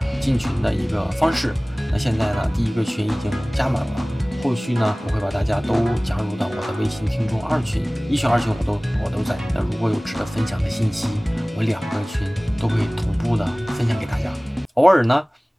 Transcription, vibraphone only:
0.01 C#5
0.67 B4
0.79 B4
1.11 C#5
1.78 G#4
1.89 G#4
3.54 C#5
4.20 B4
4.31 B4
5.08 G#4
5.20 G#4
5.64 F#4
5.75 F#4
6.41 F#4
6.52 F#4
6.63 F#4
7.07 C#5
7.73 B4
7.85 B4
8.17 C#5
8.84 G#4
8.95 G#4
10.60 C#5
11.26 B4
11.37 B4
12.14 G#4
12.26 G#4
12.69 F#4
12.81 F#4
13.47 F#4
13.58 F#4
13.69 F#4
14.13 C#5

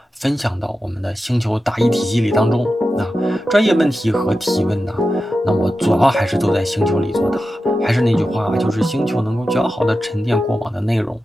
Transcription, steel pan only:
1.81 A#4
2.32 G#4
2.65 A#4
2.81 A#4
3.47 B4
4.14 B4
4.47 A#4
4.98 G#4
5.32 A#4
5.48 A#4
6.14 C#5
6.48 A#4
6.81 G#4
7.14 A#4
7.65 G#4
7.99 A#4
8.14 A#4
8.81 B4
9.47 B4
9.81 A#4
10.32 G#4

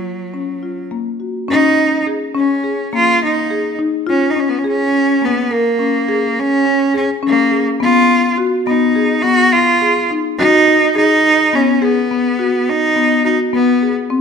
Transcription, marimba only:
Already playing: F4
0.34 C#4
0.63 F4
0.91 A#3
1.20 F#4
1.48 C#4
2.07 G#4
2.35 C#4
2.64 G#4
2.93 A#3
3.50 G#4
3.79 D#4
4.07 F4
4.36 C#4
4.64 G#4
5.22 A#3
5.51 A#4
5.79 C#4
6.09 G#4
6.66 C#4
6.94 G#4
7.23 C#4
7.51 G#4
7.80 B3
8.38 F#4
8.67 B3
8.95 G#4
9.24 B3
9.81 G#4
10.11 D#4
10.39 F#4
10.68 D#4
10.95 G#4
11.53 B3
11.82 G#4
12.11 B3
12.39 F#4
12.96 B3
13.24 F#4
13.53 B3
13.82 G#4
14.10 C4

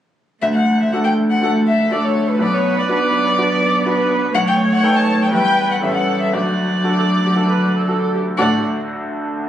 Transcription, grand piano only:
0.42 D2
0.93 D4 F#4 A4
1.41 D4 F#4 A4
1.91 D4 F#4 A4
2.39 B1
2.89 D4 F#4 B4
3.38 D4 F#4 B4
3.85 D4 F#4 B4
4.35 B1
4.83 D#4 A4 B4
5.32 E2 E4 G4 B4
5.82 A1 C#4 G4 B4
6.33 D2
6.84 D4 F#4 A4
7.36 D4 F#4 A4
7.88 D4 F#4 A4
8.38 D2 D3 D4 F#4 A4 F#5

